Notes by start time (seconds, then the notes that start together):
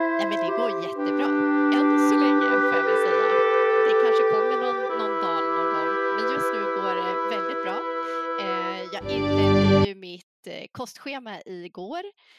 Already playing: E4 C5 E5
0.48 G4
0.95 D4 G4 B4
2.39 B4
2.87 A4
4.89 E4 G4 B4
9.04 G1 G2 D4 G4 D5